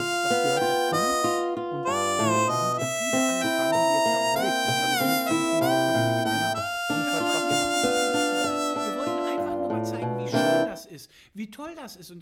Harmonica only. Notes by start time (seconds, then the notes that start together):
Already playing: F5
0.59 G5
0.93 D#5
1.85 D5
2.30 C5
2.49 D#5
2.73 D#5
2.78 E5
3.42 G5
3.72 A#5
4.36 G5
5.00 F5
5.29 E5
5.61 G5
6.25 G5
6.55 F5
8.48 E5
10.33 G5